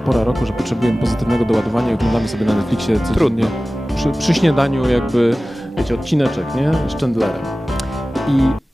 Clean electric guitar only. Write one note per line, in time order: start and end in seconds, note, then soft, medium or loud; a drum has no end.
0.00 1.06 A3 medium
0.00 0.36 C4 medium
0.00 0.57 F4 medium
0.00 0.34 A4 medium
0.12 1.30 F3 medium
0.36 0.81 A4 medium
0.58 1.52 F4 medium
0.82 1.28 A4 medium
1.06 2.00 C4 medium
1.29 2.00 A4 medium
1.53 2.00 F4 medium
1.77 2.00 A3 medium
1.99 2.22 G2 loud
1.99 2.23 D3 loud
1.99 2.23 G3 loud
2.23 muted clean electric guitar stroke medium
2.47 2.94 F2 medium
2.47 2.94 C3 medium
2.47 2.93 F3 loud
2.94 3.17 F3 medium
2.94 3.18 C4 medium
2.94 3.18 F4 medium
3.18 muted clean electric guitar stroke medium
3.42 3.88 C3 medium
3.42 3.88 G3 loud
3.42 3.89 C4 loud
3.89 4.35 D3 loud
3.89 4.36 A3 loud
3.89 4.36 D4 loud
4.37 4.83 G3 medium
4.37 4.83 C4 medium
4.83 5.06 C#3 medium
4.83 5.07 G#3 loud
4.83 5.07 C#4 loud
5.77 6.00 F2 loud
5.77 6.01 C3 loud
5.77 6.01 F3 loud
6.01 muted clean electric guitar stroke medium
6.25 6.72 D3 medium
6.25 6.72 A3 medium
6.25 6.72 D4 loud
6.73 6.96 D3 medium
6.73 6.96 A3 medium
6.73 6.96 D4 loud
6.97 muted clean electric guitar stroke medium
7.20 7.67 A2 medium
7.20 7.67 E3 medium
7.20 7.67 A3 loud
7.68 8.13 C3 medium
7.68 8.14 G3 loud
7.68 8.15 C4 loud
8.14 8.36 A2 medium
8.14 8.36 E3 medium
8.14 8.37 A3 loud
8.38 8.59 A2 medium
8.38 8.59 E3 medium
8.38 8.59 A3 loud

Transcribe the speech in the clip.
pora roku, że potrzebujemy pozytywnego doładowania i oglądamy sobie na Netflixie codziennie Trudno. przy, przy śniadaniu jakby, wiecie, odcineczek, nie? Z Chandlerem. I